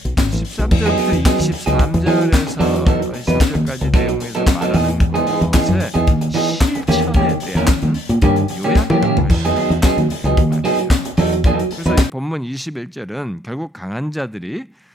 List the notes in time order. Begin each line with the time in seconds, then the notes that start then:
0.05 B1, closed hi-hat
0.17 G#1, kick, snare, clap
0.32 A1, closed hi-hat
0.45 open hi-hat
0.59 B1, closed hi-hat
0.71 E2, muted clean electric guitar stroke, kick, crash
0.86 F#3 B3 D#4 G#4, closed hi-hat
0.98 F#3 B3 D#4 G#4, open hi-hat
1.12 E2, muted clean electric guitar stroke, closed hi-hat
1.25 F#3 B3 D#4 G#4, kick, snare, clap
1.40 D#2, muted clean electric guitar stroke, closed hi-hat
1.52 muted clean electric guitar stroke, open hi-hat
1.66 C#2 F#3 B3 D#4 G#4, closed hi-hat
1.79 kick, closed hi-hat
1.94 E2, muted clean electric guitar stroke, closed hi-hat
2.06 E3 F#3 B3 D#4 G#4, open hi-hat
2.20 muted clean electric guitar stroke, closed hi-hat
2.33 kick, snare, clap
2.47 muted clean electric guitar stroke, closed hi-hat
2.59 E2 F#3 B3 D#4 A4, open hi-hat
2.74 muted clean electric guitar stroke, closed hi-hat
2.86 F#3 B3 D#4 A4, kick, closed hi-hat
3.00 muted clean electric guitar stroke, closed hi-hat
3.13 muted clean electric guitar stroke, open hi-hat
3.27 E2 F#3 B3 D#4 B4, closed hi-hat
3.40 muted clean electric guitar stroke, kick, snare, clap
3.54 D#2, muted clean electric guitar stroke, closed hi-hat
3.67 open hi-hat
3.81 C#2, muted clean electric guitar stroke, closed hi-hat
3.94 B1 F#3 B3 D#4 A4, kick, snare, closed hi-hat
4.09 muted clean electric guitar stroke, closed hi-hat
4.20 muted clean electric guitar stroke, open hi-hat
4.35 F#3 B3 D#4 A4, closed hi-hat
4.47 muted clean electric guitar stroke, kick, snare, clap
4.61 F#3 B3 D#4 A4, closed hi-hat
4.74 E2 E3 B3 D#4 G#4, open hi-hat
4.88 muted clean electric guitar stroke, closed hi-hat
5.00 muted clean electric guitar stroke, kick, closed hi-hat
5.14 E3 B3 D#4 G#4, closed hi-hat
5.26 E3 B3 D#4 G#4, open hi-hat
5.41 E2, muted clean electric guitar stroke, closed hi-hat
5.54 E3 B3 D#4 G#4, kick, snare, clap
5.67 F#2, muted clean electric guitar stroke, closed hi-hat
5.80 muted clean electric guitar stroke, open hi-hat
5.94 E2 E3 B3 D#4 G#4, closed hi-hat
6.07 D#2, kick, closed hi-hat
6.21 muted clean electric guitar stroke, closed hi-hat
6.34 E3 B3 D#4 G#4, open hi-hat
6.48 muted clean electric guitar stroke, closed hi-hat
6.61 kick, snare, clap
6.75 muted clean electric guitar stroke, closed hi-hat
6.87 E2 D#3 A#3 C#4 G4, open hi-hat
7.02 muted clean electric guitar stroke, closed hi-hat
7.14 D#3 A#3 C#4 G4, kick, closed hi-hat
7.29 muted clean electric guitar stroke, closed hi-hat
7.40 muted clean electric guitar stroke, open hi-hat
7.55 E2 D#3 A#3 C#4 A#4, closed hi-hat
7.67 muted clean electric guitar stroke, kick, snare, clap
7.82 D#2, muted clean electric guitar stroke, closed hi-hat
7.94 open hi-hat
8.09 A#2, muted clean electric guitar stroke, closed hi-hat
8.22 G2 D#3 A#3 C#4 G4, kick, closed hi-hat
8.36 muted clean electric guitar stroke, closed hi-hat
8.48 muted clean electric guitar stroke, open hi-hat
8.63 D#3 A#3 C#4 G4, closed hi-hat
8.75 muted clean electric guitar stroke, kick, snare
8.90 D#3 E3 A#3 C#4 G4, high tom
9.03 D#3 A#3 C#4 G4, mid tom
9.17 C#2, muted clean electric guitar stroke, floor tom
9.30 E2, muted clean electric guitar stroke, kick, crash
9.45 F#3 B3 D#4 G#4, closed hi-hat
9.56 F#3 B3 D#4 G#4, open hi-hat
9.70 E2, muted clean electric guitar stroke, closed hi-hat
9.83 F#3 B3 D#4 G#4, kick, snare, clap
9.97 D#2, muted clean electric guitar stroke, closed hi-hat
10.10 muted clean electric guitar stroke, open hi-hat
10.24 C#2 F#3 B3 D#4 G#4, closed hi-hat
10.37 D#2, kick, closed hi-hat
10.52 muted clean electric guitar stroke, closed hi-hat
10.64 F#3 B3 D#4 G#4, open hi-hat
10.79 muted clean electric guitar stroke, closed hi-hat
10.90 kick, snare, clap
11.05 muted clean electric guitar stroke, closed hi-hat
11.17 E2 F#3 B3 D#4 A4, open hi-hat
11.32 muted clean electric guitar stroke, closed hi-hat
11.44 F#3 B3 D#4 A4, kick, closed hi-hat
11.59 muted clean electric guitar stroke, closed hi-hat
11.71 muted clean electric guitar stroke, open hi-hat
11.86 E2 F#3 B3 D#4 B4, closed hi-hat
11.98 muted clean electric guitar stroke, kick, snare, clap